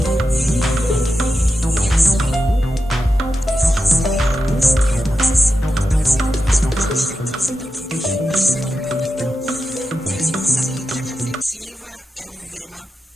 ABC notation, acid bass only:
X:1
M:4/4
L:1/16
Q:1/4=105
K:C
V:1 name="Acid bass" clef=bass
G, C,2 C C, z B,, z C z2 E, G,, E, G, C,- | C, C C, z B,, z C z2 E, G,, E, G, C,2 C | C, z _B,, z C z2 _E, G,, E, C, C z C,, C, G, | C, z B,, z C z2 E, G,, E, G, C,2 C C, z |
B,, z C z2 E, G,, E, G, C,2 C C, z B,, z |]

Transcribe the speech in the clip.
E, e assim, e fazer alguns temas assim, importantes e relevantes como a gente tem trazido aqui. Acho que seria bem legal. Responsabilidade afetiva é um tema